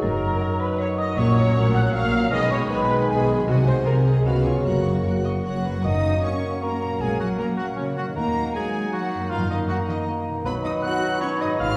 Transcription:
Already playing: F#3 A#3 D#4 F#4 A#4 D#5 F#5 A#5
0.02 F#1 F#2 A#4 A#5
0.13 F#3
0.23 A#3
0.33 D#4
0.41 F#4 D#5 F#5 A#5
0.51 A#4
0.60 B4 D#5 B5
0.70 F#5
0.78 C#5 D#5 F#5 A#5 C#6
0.90 A#4
0.98 F#4 D#5 D#6
1.09 D#4
1.17 A#1 A#2 F#3 C#4 A#4 C#5 F#5 C#6
1.27 F#3
1.35 A#3 C#5 F#5 A#5
1.47 C#4
1.54 A#1 A#2 F#4 C#5 F#5 C#6
1.65 A#4
1.74 C#5 F#5 A#5 F#6
1.85 F#5
1.93 A#1 A#2 C#5 F5 F#5 C#6 F6
2.03 A#4
2.12 F#4 C#5 F#5 A#5
2.22 C#4
2.32 B1 B2 D#3 G#3 G#4 B4 D#5 G#5 B5 D#6
2.51 C#5 D#5 G#5 B5 C#6
2.61 D#4
2.69 B1 B2 G#4 B4 G#5 B5
2.80 D#4
2.90 D#5 G#5 B5
2.99 G#5
3.08 B1 B2 G#4 B4 D#5 G#5 B5
3.18 G#4
3.28 D#4 D#5 G#5 B5
3.37 G#3
3.47 C2 C3 F#4 C5 F#5 G#5
3.56 F#3
3.65 G#3 C5 D#5 F#5 G#5 C6
3.76 D#4
3.86 C2 C3 G#4 A#4 C5 F#5 G#5 A#5
3.96 D#4
4.05 G#4 D#5 F#5 G#5
4.24 C#2 C#3 B3 F#4 B4 F5 F#5 B5 F6
4.35 G#3
4.44 B3 F4 F5 G#5 C#6
4.55 C#4
4.64 F#1 F#2 A#3 F#4 A#4 C#5 F#5 A#5 F#6
4.74 C#3
4.83 A#3 F#5 C#6
4.95 C#4
5.04 F#1 F#2 F#4 A#4 F#6
5.15 A#4
5.24 C#5 D#5 C#6
5.35 F#5
5.44 F#1 F#2 F#3 F#4 C#5 F#5 F#6
5.64 F#2 F#4 B4 C#6
5.71 A#3 C#4
5.80 A#3 F#4 D#5 D#6
5.84 F#1 F#3 C#4 D#4 A#4 F#5 D#6
6.23 A#3 C#4 F#4 C#5 C#6
6.62 A#3 F#4 A#4 A#5
6.84 A#2
6.88 A#3
6.92 C#4
6.97 F#4 G#5
7.01 A#1 G#3 G#4 G#5
7.20 F#3 F#4 F#5
7.39 A#3 F#4 A#4 A#5
7.57 F#3 F#4 F#5
7.76 C#3 A#3 C#4 F#4 C#5
7.97 D#3 F#3 F#4 F#5
8.04 A#3
8.08 D#4
8.13 A#3 D#4 F#4 A#4 F#5
8.17 D#2 A#3 A#5
8.54 G#3 A#3 F#4 G#4 G#5
8.93 F#3 A#3 F#4 F#5
9.14 F#2
9.19 A#3
9.23 D#4
9.27 F4 F#4
9.31 F#2 D#3 F3 F5 A#5
9.51 D#3 D#4 D#5
9.68 F#3 A#3 D#4 F#4 F#5
9.88 D#3 D#4 D#5
10.07 A#3 D#4
10.28 B2
10.33 B3
10.37 D#4
10.42 F#3 B3 D#4 F#4 B4 B5
10.46 B1 B5
10.64 D#4 D#5 D#6
10.82 B3 D#4 F#4 F#5 F#6
11.21 B3 C#4 D#4 C#5 C#6
11.41 G#2 D#4 D#5 D#6
11.48 B3
11.52 D#4
11.57 G#1 F4 F#4 F5 F6
11.61 F#3

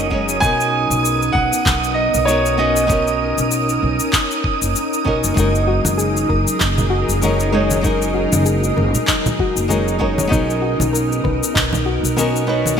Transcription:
Already playing: F#1 F#3 D#4 G#4 A#4 D#6
0.10 G#3 C#4 D#4 F#4 C#5, kick
0.29 cabasa
0.40 B1 B3 C#4 D#4 F#4 A#4 G#5, kick, cabasa
0.45 A#4
0.61 cabasa
0.90 B1, cabasa
1.05 cabasa
1.22 cabasa
1.33 B1 F#5, kick
1.53 cabasa
1.66 B1, kick, clap, cabasa
1.84 cabasa
1.94 D#5
2.14 B1, cabasa
2.25 B3 C#4 D#4 F#4 A#4 C#5, cabasa
2.46 cabasa
2.58 B3 C#4 D#4 F#4 B4 D#5
2.76 cabasa
2.87 B3 C#4 D#4 F#4, kick, cabasa
2.92 A#4
3.08 cabasa
3.38 B1, cabasa
3.51 cabasa
3.69 cabasa
3.83 B1
4.00 cabasa
4.13 kick, clap, cabasa
4.31 cabasa
4.44 kick
4.62 F#1, cabasa
4.76 cabasa
4.93 cabasa
5.04 B1 B3 C#4 D#4 F#4 A#4, kick
5.24 F#1, cabasa
5.34 F#1 F#3 G#3 C#4 D#4 F#4 G#4 A#4, kick, cabasa
5.39 A#4
5.55 cabasa
5.68 F#4
5.85 F#1, high conga, cabasa
5.98 G#4, cabasa
6.17 cabasa
6.29 F#1 A#4, kick
6.48 cabasa
6.60 F#1 D#4, kick, clap, cabasa
6.78 high conga, low conga, cabasa
6.90 F#4
7.09 F#1, cabasa
7.21 G#3 C#4 D#4 F#4 G#4 A#4, high conga, cabasa
7.40 cabasa
7.52 G#3 C#4 D#4 F#4 A#4 C#5
7.71 high conga, cabasa
7.81 G#3 C#4 D#4 F#4, kick, cabasa
7.86 A#4
8.02 cabasa
8.14 F#4
8.32 F#1, high conga, cabasa
8.46 G#4, cabasa
8.64 cabasa
8.77 F#1 A#4, high conga
8.95 low conga, cabasa
9.07 D#4, kick, clap, cabasa
9.26 high conga, low conga, cabasa
9.39 F#4, kick
9.56 F#1, cabasa
9.68 G#3 C#4 D#4 F#4 G#4 A#4, high conga, cabasa
9.88 cabasa
9.99 G#3 C#4 D#4 F#4 A#4 C#5, kick
10.18 high conga, cabasa
10.27 B3 C#4 D#4 A#4
10.32 B1 B3 D#4 F#4 A#4, kick, cabasa
10.50 cabasa
10.62 F#4
10.80 B1, high conga, cabasa
10.93 A#4, cabasa
11.12 cabasa
11.24 B1 B4, kick, high conga
11.43 cabasa
11.54 B1 D#4, kick, clap, cabasa
11.73 high conga, low conga, cabasa
11.86 F#4
12.03 B1, cabasa
12.17 B3 C#4 D#4 F#4 A#4, high conga, cabasa
12.36 cabasa
12.47 B3 C#4 D#4 F#4 B4
12.66 high conga, cabasa

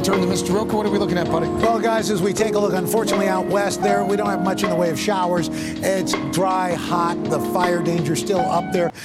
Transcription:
Already playing: F#3 A#3 D#4 C#5
0.00 C#4 F4
0.12 A#4, cross-stick, closed hi-hat
0.35 closed hi-hat
0.51 closed hi-hat
0.71 C#2, kick, closed hi-hat
0.85 D#2 G#3 A#3, closed hi-hat
0.90 D#4 F4
1.09 closed hi-hat
1.23 G#3 A#3, kick, closed hi-hat
1.28 D#4 F4
1.45 closed hi-hat
1.60 cross-stick, closed hi-hat
1.86 closed hi-hat
1.98 C2, kick, closed hi-hat
2.23 closed hi-hat
2.35 D#2 F#3 G#3 G#4, kick, closed hi-hat
2.40 C#4 F4
2.58 closed hi-hat
2.76 closed hi-hat
2.94 C#2 F#3 G#3, closed hi-hat
2.99 C#4 D#4
3.07 F4 D5
3.13 D#5, cross-stick, closed hi-hat
3.34 muted fingered electric bass stroke, closed hi-hat
3.50 C#2, closed hi-hat
3.71 kick, closed hi-hat
3.82 F3 F#5
3.87 D#2 G#3 C4 F5, closed hi-hat
3.91 D#4
4.09 muted fingered electric bass stroke, closed hi-hat
4.22 G#1 F3 G#3, kick, closed hi-hat
4.27 C4 D#4
4.45 closed hi-hat
4.61 D#5, cross-stick, closed hi-hat
4.86 closed hi-hat
4.99 closed hi-hat
5.23 closed hi-hat
5.35 D#2 F#3 A#3, kick, closed hi-hat
5.39 C#4 D#4
5.58 closed hi-hat
5.76 closed hi-hat
5.94 F#3 A#3, closed hi-hat
5.98 C4 D#4
6.05 C#4
6.13 cross-stick, closed hi-hat
6.36 closed hi-hat
6.51 closed hi-hat
6.71 C#2, kick, closed hi-hat
6.86 D#2 G#3 A#3, closed hi-hat
6.90 D#4 F4
7.09 closed hi-hat
7.23 G#3 A#3, kick, closed hi-hat
7.27 D#4 F4
7.44 closed hi-hat
7.60 cross-stick, closed hi-hat
7.85 closed hi-hat
7.98 C2, kick, closed hi-hat
8.23 closed hi-hat
8.35 D#2 F#3 G#3 F#5, kick, closed hi-hat
8.40 F3 C#4
8.57 closed hi-hat
8.75 closed hi-hat

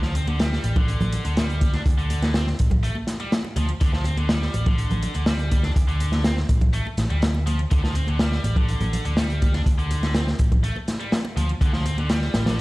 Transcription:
Already playing: D2
0.02 F3, snare
0.15 C4, closed hi-hat, muted conga
0.27 D3, closed hi-hat, high conga
0.39 G3, snare, closed hi-hat
0.53 snare
0.64 A1, closed hi-hat, muted conga
0.76 D3, kick, closed hi-hat, low conga
0.88 closed hi-hat
1.01 A1, closed hi-hat, high conga, low conga
1.12 closed hi-hat, muted conga, low conga
1.25 D2 D3, closed hi-hat
1.37 G3, snare, closed hi-hat
1.50 closed hi-hat
1.61 kick, closed hi-hat, high conga
1.74 D4, snare, closed hi-hat, muted conga
1.86 D2, kick, closed hi-hat
1.98 D3, closed hi-hat
2.10 closed hi-hat, muted conga
2.22 snare, closed hi-hat, high conga
2.34 C4, snare, closed hi-hat
2.47 snare
2.59 A1, kick, closed hi-hat
2.71 kick, closed hi-hat, low conga
2.83 A3, closed hi-hat
2.95 muted conga, high conga
3.07 snare, closed hi-hat
3.20 G3, closed hi-hat
3.32 snare, closed hi-hat
3.44 muted conga
3.56 D2 F3, closed hi-hat, high conga
3.69 closed hi-hat
3.81 D2 D3, kick, closed hi-hat
3.93 F3, snare
4.04 C4, closed hi-hat, muted conga
4.17 D3, closed hi-hat, high conga
4.29 G3, snare, closed hi-hat
4.42 snare
4.54 A1, closed hi-hat, muted conga
4.66 D3, kick, closed hi-hat, low conga
4.78 closed hi-hat
4.90 A1, closed hi-hat, high conga, low conga
5.03 closed hi-hat, muted conga, low conga
5.14 D2 D3, closed hi-hat
5.26 G3, snare, closed hi-hat
5.39 closed hi-hat
5.51 kick, closed hi-hat, high conga
5.63 D4, snare, closed hi-hat, muted conga
5.76 D2, kick, closed hi-hat
5.88 D3, closed hi-hat
6.00 closed hi-hat, muted conga
6.12 snare, closed hi-hat, high conga
6.24 C4, snare, closed hi-hat
6.37 snare
6.49 A1, kick, closed hi-hat
6.61 kick, closed hi-hat, low conga
6.73 A3, closed hi-hat
6.86 muted conga, high conga
6.97 A1, snare, closed hi-hat
7.10 D2 G3, closed hi-hat
7.22 snare, closed hi-hat
7.34 muted conga
7.47 F3, closed hi-hat, high conga
7.59 closed hi-hat
7.71 D2 D3, kick, closed hi-hat
7.83 F3, snare
7.95 C4, closed hi-hat, muted conga
8.07 D3, closed hi-hat, high conga
8.19 G3, snare, closed hi-hat
8.32 snare
8.44 A1, closed hi-hat, muted conga
8.56 D3, kick, closed hi-hat, low conga
8.68 closed hi-hat
8.80 A1, closed hi-hat, high conga, low conga
8.93 closed hi-hat, muted conga, low conga
9.05 D2 D3, closed hi-hat
9.17 G3, snare, closed hi-hat
9.30 closed hi-hat
9.42 kick, closed hi-hat, high conga
9.53 D4, snare, closed hi-hat, muted conga
9.66 D2, kick, closed hi-hat
9.78 D3, closed hi-hat
9.91 closed hi-hat, muted conga
10.03 snare, closed hi-hat, high conga
10.14 C4, snare, closed hi-hat
10.27 snare
10.39 A1, kick, closed hi-hat
10.52 kick, closed hi-hat, low conga
10.64 A3, closed hi-hat
10.76 muted conga, high conga
10.88 snare, closed hi-hat
11.00 G3, closed hi-hat
11.12 snare, closed hi-hat
11.25 muted conga
11.37 D2 F3, closed hi-hat, high conga
11.49 closed hi-hat
11.61 D2 D3, kick, closed hi-hat
11.73 F3, snare
11.86 C4, closed hi-hat, muted conga
11.98 D3, closed hi-hat, high conga
12.09 G3, snare, closed hi-hat
12.22 snare
12.34 A1, snare, closed hi-hat, muted conga
12.46 D3, snare, closed hi-hat, low conga

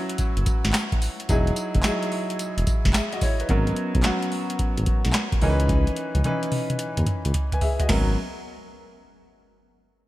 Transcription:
Already playing: F#3 C#4 E4 F#4 B4
0.09 closed hi-hat
0.18 kick, closed hi-hat, tambourine
0.37 F#1, closed hi-hat
0.46 kick, closed hi-hat, tambourine
0.64 G#1, snare, closed hi-hat
0.73 snare, clap, closed hi-hat, tambourine
0.92 kick, closed hi-hat
1.02 open hi-hat, tambourine
1.20 closed hi-hat
1.29 E1 F#3 D#4 E4 G#4, kick, closed hi-hat, tambourine
1.47 closed hi-hat
1.56 closed hi-hat, tambourine
1.75 F#1, kick, closed hi-hat
1.83 F#3 D#4 E4 G#4, snare, clap, closed hi-hat, tambourine
2.03 closed hi-hat
2.12 open hi-hat
2.30 closed hi-hat
2.39 closed hi-hat, tambourine
2.57 E1, closed hi-hat
2.67 kick, closed hi-hat, tambourine
2.85 F#1, kick, snare, closed hi-hat
2.93 G#4 E5, snare, clap, closed hi-hat, tambourine
3.12 F#4 D#5, closed hi-hat
3.21 E4 C#5, kick, open hi-hat, tambourine
3.40 D#4 B4, closed hi-hat
3.49 G#1 F#3 B3 C#4 A#4, kick, closed hi-hat
3.67 closed hi-hat
3.76 closed hi-hat
3.95 B1, kick, closed hi-hat
4.03 F#3 B3 C#4 F#4, snare, clap, closed hi-hat
4.22 closed hi-hat
4.32 open hi-hat
4.50 closed hi-hat
4.59 kick, closed hi-hat
4.77 G#1, closed hi-hat
4.86 kick, closed hi-hat
5.05 B1, snare, closed hi-hat
5.13 snare, clap, closed hi-hat
5.32 kick, closed hi-hat
5.42 C#2 E3 C#4 D#4 A#4, open hi-hat
5.50 B4
5.60 closed hi-hat
5.69 kick, closed hi-hat, high tom
5.87 closed hi-hat, high tom
5.96 closed hi-hat
6.15 C#2, closed hi-hat, high tom
6.24 E3 C#4 D#4 B4, closed hi-hat, mid tom
6.43 closed hi-hat
6.52 open hi-hat, mid tom
6.70 closed hi-hat, mid tom
6.79 closed hi-hat
6.97 D#2, closed hi-hat, mid tom
7.07 closed hi-hat, mid tom
7.25 C#2, closed hi-hat
7.34 closed hi-hat, floor tom
7.52 B4 G#5, closed hi-hat, floor tom
7.61 G#4 E5, floor tom, open hi-hat
7.80 F#4 D#5, closed hi-hat, floor tom
7.89 G#1 F#3 B3 C#4 A#4, snare, floor tom, crash

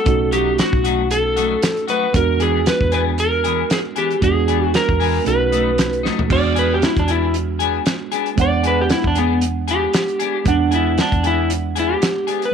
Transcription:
Already playing: A4
0.04 B1 A3 C#4 D#4 F#4, kick, closed hi-hat
0.32 F#3 A3 D#4 F#4 G4, closed hi-hat
0.58 F#4, snare, closed hi-hat
0.73 B1, kick
0.84 F#3 A3 D#4 F#4, closed hi-hat
1.11 A4, closed hi-hat
1.36 F#3 A3 D#4 F#4, closed hi-hat
1.62 snare, closed hi-hat
1.77 closed hi-hat
1.87 F#3 A3 D#4 F#4 B4, closed hi-hat
2.13 E2 G#3 B3 D4 F#4 A#4, kick, closed hi-hat
2.40 E3 B3 D4 G#4, closed hi-hat
2.66 B4, snare, closed hi-hat
2.81 E2, kick
2.92 E3 B3 D4 G#4 B4, closed hi-hat
3.18 A#4, closed hi-hat
3.44 E3 B3 D4 G#4, closed hi-hat
3.70 G#4, snare, closed hi-hat
3.96 E3 B3 D4 G4 G#4, closed hi-hat
4.11 closed hi-hat
4.21 E2 G#3 B3 D4 G#4, kick, closed hi-hat
4.25 F#4
4.48 E3 B3 D4 G#4, closed hi-hat
4.74 A#4, snare, closed hi-hat
4.89 E2, kick
5.00 E3 B3 D4 G#4, open hi-hat
5.25 B1 A3 C#4 D#4 F#4 B4, closed hi-hat
5.52 F#3 A3 D#4, closed hi-hat
5.78 snare, closed hi-hat
5.93 closed hi-hat
6.03 F#3 A3 D#4, snare
6.19 floor tom
6.28 E2 G#3 B3 D4 F#4, kick, crash
6.33 D5
6.55 B3 D4 G#4 B4, closed hi-hat
6.74 G4
6.82 E4, snare, closed hi-hat
6.97 E2 D4, kick, closed hi-hat
7.08 B3 D4 E4 G#4, closed hi-hat
7.34 closed hi-hat
7.59 B3 D4 G#4, closed hi-hat
7.86 snare, closed hi-hat
8.12 B3 D4 G#4, closed hi-hat
8.26 closed hi-hat
8.36 E2 G#3 B3 D4, kick, closed hi-hat
8.40 D5 F#5
8.63 B3 D4 G#4, closed hi-hat
8.67 B4
8.81 G4
8.90 E4, snare, closed hi-hat
9.04 E2 D4, kick
9.15 B3 D4 G#4, closed hi-hat
9.41 closed hi-hat
9.68 B3 D4 G4 G#4, closed hi-hat
9.93 snare, closed hi-hat
10.08 closed hi-hat
10.19 B3 D4 G#4, closed hi-hat
10.44 E2 G#3 B3 D4 F#5, kick, closed hi-hat
10.49 D4
10.71 B3 D4 E4 G#4, closed hi-hat
10.98 D4, snare, closed hi-hat
11.12 E2, kick, closed hi-hat
11.23 B3 D4 E4 G#4, closed hi-hat
11.50 closed hi-hat
11.75 B3 D4 G#4, closed hi-hat
11.80 E4
11.94 G4
12.02 snare, closed hi-hat
12.27 B3 D4 G#4, closed hi-hat
12.42 B4, closed hi-hat

